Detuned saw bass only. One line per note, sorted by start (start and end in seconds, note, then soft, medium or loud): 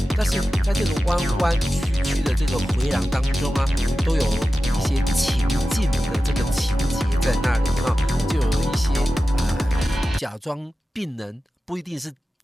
0.32 0.47 F#1 loud
0.75 0.91 F#1 loud
1.18 1.34 F#1 loud
1.61 1.77 F#1 medium
2.04 2.20 F#1 loud
2.48 2.63 F#1 medium
2.91 3.06 F#2 medium
3.34 3.50 F#1 loud
3.77 3.93 E1 loud
4.20 4.36 E1 loud
4.63 4.79 E1 loud
5.07 5.22 E1 medium
5.50 5.65 E1 loud
5.93 6.09 E1 medium
6.36 6.52 E1 medium
6.79 6.95 E1 loud
7.22 7.38 E1 loud
7.66 7.81 E1 loud
8.09 8.24 E1 loud
8.52 8.68 E1 medium
8.95 9.11 E1 loud
9.38 9.54 E1 medium
9.81 9.97 D1 medium